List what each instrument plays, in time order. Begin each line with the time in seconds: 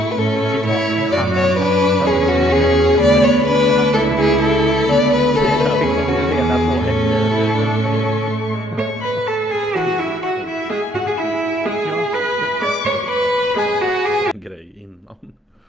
Already playing: viola A3, violin E4 C#6
0.11 violin B4
0.17 cello A2, viola C#4, violin A4 C#6
0.41 cello A2, violin C#6
0.64 cello A2, viola E4, violin C#5 C#6
0.88 cello A2, violin C#6
1.11 cello F#2, viola F#4, violin D5 D6
1.35 violin C#5
1.57 viola D4, violin B4
2.05 cello E2, viola C#4, violin G#4 C#6
2.28 violin F#4
2.52 violin G#4
2.99 cello D2, viola B3, violin D5 B5
3.24 violin C#5
3.46 viola D4, violin B4
3.93 cello C#2, viola E4, violin A4 C#6
4.18 violin G#4
4.41 violin A4
4.88 cello D2, viola B3, violin D5 B5
5.13 violin B4
5.36 viola A3, violin A4 B5
5.60 violin B4
5.83 cello E2, viola C#4, violin G#4 C#6
6.08 violin F#4
6.32 viola B3, violin G#4 D6
6.81 cello A2, viola C#4, violin A4 C#6
7.31 viola E4
7.56 viola D4
7.80 viola C#4
8.30 viola A3
8.54 viola G#3
8.78 viola A3, cello C#5, violin C#6
9.01 cello B4, violin B5
9.27 cello A4, violin A5 C#6
9.50 cello G#4, violin G#5
9.75 viola E3, cello F#4, violin F#5
9.98 cello E4, violin E5
10.22 cello F#4, violin F#5 C#6
10.45 cello E4, violin E5
10.70 viola G#3, cello G#4, violin G#5
10.94 cello F#4, violin F#5
11.06 cello G#4, violin G#5
11.18 cello E4, violin E5 B5
11.65 viola G#3, cello G#4, violin G#5
12.13 cello B4, violin B5
12.62 viola G#3, cello D5, violin D6
12.84 cello C#5, violin C#6
13.08 cello B4, violin B5 D6
13.56 viola G#3, cello G#4, violin G#5
13.81 cello F#4, violin F#5
14.04 cello G#4, violin G#5 D6